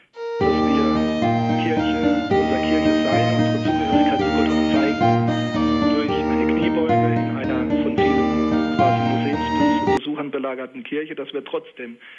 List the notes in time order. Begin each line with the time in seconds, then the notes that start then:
0.15 A#4
0.41 D#2 G4 D5
0.95 D#4 D#5
1.22 A#2 F4 G5
1.49 D#4
1.77 D#2 D#4 F5
2.03 D4
2.30 D#2 G4 D#5
2.85 D#4
3.11 A#2 F4
3.39 D#4
3.65 D#2 D#4 G5
3.92 D4
4.19 D#2 G4 F5
4.48 D#5
4.73 D#4 F5
5.01 A#2 F4 G5
5.28 D#4 D#5
5.54 D#2 D#4 D5
5.82 D4
6.08 D#2 G4 A#4
6.62 D#4
6.89 A#2 F4
7.16 D#4
7.44 D#2 D#4
7.70 D4
7.98 D#2 G4 D5
8.51 D#4 F5
8.79 A#2 F4 G5
9.05 D#4
9.33 D#2 D#4 A#5
9.60 D4
9.87 D#2 G4 A#5